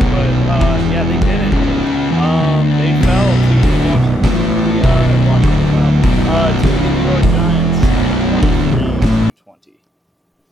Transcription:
Already playing: B3 F#4 C#5
0.00 B0 B1 B2, kick, crash
0.61 E1 E2 E3, kick, crash
0.78 snare
1.22 G1 G2 G3, kick, crash
1.52 C#1 C#2 C#3, kick
2.12 E2 E3
2.42 D2 D3
3.03 B0 B1 B2 B3 F#4 C#5, kick, crash
3.63 D1 D2 D3, kick, open hi-hat
3.93 B0 B1
4.24 A1 A2 A3, kick, snare, open hi-hat
4.84 B0 B1 B2, kick, open hi-hat
5.43 D1 D2 D3, kick, open hi-hat
6.03 B0 B1 B2, kick, open hi-hat
6.63 C#1 C#2 C#3, kick, snare, open hi-hat
7.23 E1 E2 E3, kick, open hi-hat
7.83 B0 B1 B2 E4, kick, open hi-hat
8.43 D1 D2 D3, kick, open hi-hat
8.72 B0 B1
9.02 A1 A2 A3, kick, snare, open hi-hat

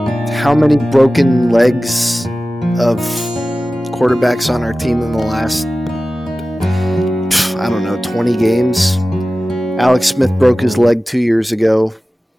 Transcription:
0.06 A#2 D4
0.80 A#3
1.16 F3
1.53 D4
1.88 F4
2.25 A#2
2.62 F3
2.98 D#4
3.17 F4
3.36 C#4
3.72 F4
4.08 F4
4.45 D#2
4.81 D#3
5.18 D#4
5.54 A#3
5.89 D#4
6.26 D#4
6.60 F#2 F#3 A#3 C#4 F#4
6.97 F#3
7.34 C#4
7.69 A#3
8.05 F#4
8.41 C#4
8.76 F#2
9.12 F#3
9.50 C#4
10.22 F#2
10.59 G#2

